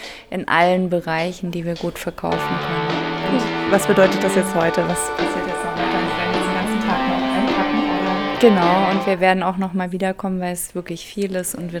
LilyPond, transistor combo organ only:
\new Staff \with { instrumentName = "Transistor combo organ" } { \time 4/4 \key d \mixolydian \tempo 4 = 105 r1 | <a' d'' fis''>8 <a' d'' fis''>8 <a' d'' fis''>8 <a' d'' fis''>8 <a' d'' fis''>8 <a' d'' fis''>8 <a' d'' fis''>8 <a' d'' fis''>8 | <a' d'' fis''>8 <a' d'' fis''>8 <a' d'' fis''>8 <a' d'' fis''>8 <a' d'' fis''>8 <a' d'' fis''>8 <a' d'' fis''>8 <a' d'' fis''>8 | <g' c'' g''>8 <g' c'' g''>8 <g' c'' g''>8 <g' c'' g''>8 <g' c'' g''>8 <g' c'' g''>8 <g' c'' g''>8 <g' c'' g''>8 | }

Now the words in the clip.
in allen Bereichen, die wir gut verkaufen können. Und ja. was bedeutet das jetzt heute? Was passiert jetzt noch weiter? Sie werden jetzt den ganzen Tag noch einpacken, oder? Genau, und wir werden auch noch mal wiederkommen, weil es wirklich viel ist und wir